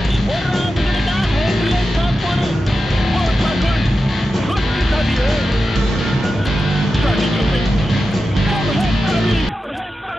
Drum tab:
CC |--------------x-|----------------|----------------|x---------------|
HH |o-o-o-o-o-o-o---|--o-o-o-o-o-o-o-|o-o-o-o-o-o-o-o-|--o-o-o-o-o-o-o-|
SD |----o-------o---|--o-o-------o---|----o-------o---|----o-------o---|
BD |o-----o---o---o-|o-----o-o--o--o-|o-----o-o--o--o-|o-----o---o---o-|

CC |----------------|
HH |o-o-o-o-o-o-o-o-|
SD |----oo------o---|
BD |o-----o---o---o-|